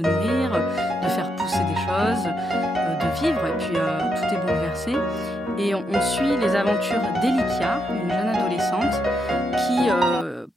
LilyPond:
<<
  \new Staff \with { instrumentName = "Grand piano" } { \time 3/4 \key fis \major \tempo 4 = 124 <ais' dis''>8 <ais' cis''>8 <b' dis''>8 eis''16 gis''16 <cis'' fis''>8. ais''16 | <eis'' gis''>8 ais''16 gis''16 fis''16 gis''16 eis''16 fis''16 eis''16 gis''16 <dis'' fis''>8 | <cis'' eis''>8 dis''16 cis''16 b'16 dis''16 cis''16 eis''16 fis''16 dis''16 eis''16 cis''16 | <ais' dis''>4 <ais' cis''>2 |
<b' eis''>8 dis''16 b'16 <ais' cis''>8 <b' dis''>8 eis''16 gis''16 fis''16 eis''16 | dis''16 fis''16 <cis'' eis''>4 <dis'' fis''>8 <eis'' gis''>8 <dis'' fis''>8 | eis''16 cis''16 <b' dis''>8 <cis'' eis''>8 <dis'' fis''>8 gis''16 b''16 ais''16 fis''16 | }
  \new Staff \with { instrumentName = "Grand piano" } { \time 3/4 \key fis \major fis,4 <fis ais cis'>4 <fis ais cis'>4 | fis,4 <fis ais cis'>4 <fis ais cis'>4 | dis,4 <fis ais dis'>4 <fis ais dis'>4 | dis,4 <fis ais dis'>4 <fis ais dis'>4 |
b,,4 <fis ais dis'>4 <fis ais dis'>4 | b,,4 <fis ais dis'>4 <fis ais dis'>4 | cis,4 <eis b cis'>4 <eis b cis'>4 | }
>>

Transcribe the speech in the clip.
nourrir, de faire pousser des choses, de vivre. Et puis tout est bouleversé. Et on, suit les aventures d'Elikia, une jeune adolescente qui euh,